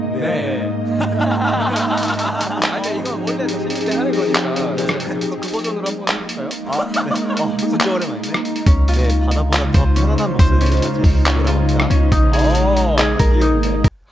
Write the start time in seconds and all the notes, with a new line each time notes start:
Already playing: G#2 G#3 A#3 D#4 D#5
1.76 F3 C4 D#4 G4 G#4, closed hi-hat
1.97 closed hi-hat
2.03 closed hi-hat
2.08 closed hi-hat
2.14 closed hi-hat
2.19 closed hi-hat
2.41 closed hi-hat
2.62 clap, closed hi-hat
2.84 closed hi-hat
3.05 closed hi-hat
3.27 closed hi-hat
3.49 closed hi-hat
3.70 closed hi-hat
3.75 closed hi-hat
3.81 closed hi-hat
3.86 closed hi-hat
3.91 closed hi-hat
4.13 open hi-hat
4.35 clap, closed hi-hat
4.56 closed hi-hat
4.78 closed hi-hat
4.89 cross-stick
5.00 closed hi-hat
5.21 G#3 A#3 D#4, closed hi-hat
5.43 closed hi-hat
5.48 closed hi-hat
5.54 closed hi-hat
5.59 closed hi-hat
5.64 closed hi-hat
5.86 closed hi-hat
6.08 clap, closed hi-hat
6.29 closed hi-hat
6.51 closed hi-hat
6.73 closed hi-hat
6.94 closed hi-hat
7.15 closed hi-hat
7.37 closed hi-hat
7.59 closed hi-hat
7.80 clap, closed hi-hat
8.02 closed hi-hat
8.23 closed hi-hat
8.34 cross-stick
8.45 closed hi-hat
8.56 closed hi-hat
8.66 C#2 C#3 G#3 C#4 F4 C5, kick, closed hi-hat
8.88 F4, closed hi-hat
8.94 closed hi-hat
8.99 closed hi-hat
9.04 closed hi-hat
9.10 closed hi-hat
9.31 closed hi-hat
9.53 F4, clap, closed hi-hat
9.74 C#2 C5, kick, closed hi-hat
9.96 C#4, closed hi-hat
10.18 closed hi-hat
10.39 C#2 C5, kick, closed hi-hat
10.61 C#4, closed hi-hat
10.66 closed hi-hat
10.72 closed hi-hat
10.77 closed hi-hat
10.82 closed hi-hat
11.04 C#2, kick, open hi-hat
11.25 C#4, clap, closed hi-hat
11.47 F4, closed hi-hat
11.69 closed hi-hat
11.80 cross-stick
11.90 C#2 C#4, closed hi-hat
12.12 A#1 A#3 D#4, kick, closed hi-hat
12.33 G#4, closed hi-hat
12.39 closed hi-hat
12.44 closed hi-hat
12.50 closed hi-hat
12.55 closed hi-hat
12.77 closed hi-hat
12.98 G#4, clap, closed hi-hat
13.19 A#1 A#4, kick, closed hi-hat
13.41 D#4, closed hi-hat
13.52 G#1
13.63 closed hi-hat
13.84 A#1 A#4, kick, closed hi-hat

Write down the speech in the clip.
네. 아니, 근데 이거 원래 다 신인 때 하는 거니까. 그쵸, 그쵸, 그거 그 버전으로 한번 해볼까요? 아, 네. 어, 진짜 오랜만인데. 네, 바다보다 더 편안한 목소리를 가진 기호라고 합니다. 어, 아, 귀여운데?